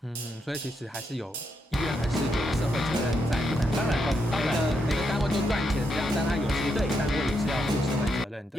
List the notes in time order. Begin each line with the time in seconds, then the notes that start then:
0.15 closed hi-hat
0.54 closed hi-hat
0.94 closed hi-hat
1.34 closed hi-hat
1.74 D#1 D#2 A#2 D#3, kick, open hi-hat
1.93 D#1 D#2 A#2
2.04 kick
2.12 A#1 D#2 A#2, snare, open hi-hat
2.33 D#1 D#2 A#2 D#3, kick
2.53 A#1 D#2 A#2, kick, open hi-hat
2.74 D#2 A#2 D#3
2.91 D#1 D#2 A#2, snare, open hi-hat
3.13 D#1 D#2 A#2, kick
3.33 D#1 D#2 A#2 D#3, kick, open hi-hat
3.51 D#1 D#2 A#2
3.62 kick
3.72 A#1 D#2 A#2, snare, open hi-hat
3.92 D#1 D#2 A#2 D#3, kick
4.11 A#1 D#2 A#2, kick, open hi-hat
4.32 D#2 A#2 D#3
4.51 D#1 D#2 A#2, snare, open hi-hat
4.71 C2 D#2 A#2, kick
4.90 C#2 C#3 G#3 C#4, kick, open hi-hat
5.11 C#2 C#3 G#3
5.21 kick
5.30 G#1 C#3 G#3, snare, open hi-hat
5.50 C#2 C#3 G#3 C#4, kick
5.70 G#1 C#3 G#3, kick, open hi-hat
5.90 C#3 G#3 C#4
6.09 C#2 C#3 G#3, snare, open hi-hat
6.29 C#2 C#3 G#3, kick
6.49 C#2 C#3 G#3 C#4, kick, open hi-hat
6.69 C#2 C#3 G#3
6.79 kick
6.89 G#1 C#3 G#3, snare, open hi-hat
7.09 C#2 C#3 G#3 C#4, kick
7.28 G#1 C#3 G#3, kick, open hi-hat
7.47 C#3 G#3 C#4
7.68 C#2 C#3 G#3, snare, open hi-hat
7.87 C#2 C#3 G#3, snare
8.07 B1 B2 F#3 B3, kick, open hi-hat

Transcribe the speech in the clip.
嗯嗯，所以其实还是有。医院还是有社会责任在，不可能说每个每个每个单位都赚钱这样，但他有些对单位也是要负社会责任的。